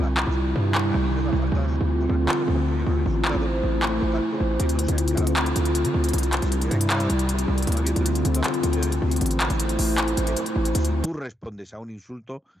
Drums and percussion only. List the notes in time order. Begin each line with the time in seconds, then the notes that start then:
0.17 clap
0.75 clap
2.29 clap
3.25 clap
3.83 clap
4.60 closed hi-hat
4.69 closed hi-hat
4.79 closed hi-hat
4.88 closed hi-hat
4.98 closed hi-hat
5.08 closed hi-hat
5.17 closed hi-hat
5.27 closed hi-hat
5.36 clap, closed hi-hat
5.46 closed hi-hat
5.56 closed hi-hat
5.65 closed hi-hat
5.75 closed hi-hat
5.85 closed hi-hat
6.04 closed hi-hat
6.09 closed hi-hat
6.13 closed hi-hat
6.18 closed hi-hat
6.23 closed hi-hat
6.33 clap, closed hi-hat
6.42 closed hi-hat
6.52 closed hi-hat
6.62 closed hi-hat
6.71 closed hi-hat
6.81 closed hi-hat
6.90 clap, closed hi-hat
7.00 closed hi-hat
7.10 closed hi-hat
7.19 closed hi-hat
7.29 closed hi-hat
7.39 closed hi-hat
7.58 closed hi-hat
7.62 closed hi-hat
7.67 closed hi-hat
7.72 closed hi-hat
7.77 closed hi-hat
7.87 closed hi-hat
7.96 closed hi-hat
8.06 closed hi-hat
8.15 closed hi-hat
8.25 closed hi-hat
8.35 closed hi-hat
8.44 clap, closed hi-hat
8.54 closed hi-hat
8.63 closed hi-hat
8.73 closed hi-hat
8.83 closed hi-hat
8.92 closed hi-hat
9.11 closed hi-hat
9.16 closed hi-hat
9.21 closed hi-hat
9.26 closed hi-hat
9.31 closed hi-hat
9.40 clap, closed hi-hat
9.50 closed hi-hat
9.60 closed hi-hat
9.69 closed hi-hat
9.79 open hi-hat
9.98 clap, closed hi-hat
10.08 closed hi-hat
10.17 closed hi-hat
10.27 closed hi-hat
10.37 closed hi-hat
10.46 closed hi-hat
10.65 closed hi-hat
10.75 closed hi-hat
10.85 closed hi-hat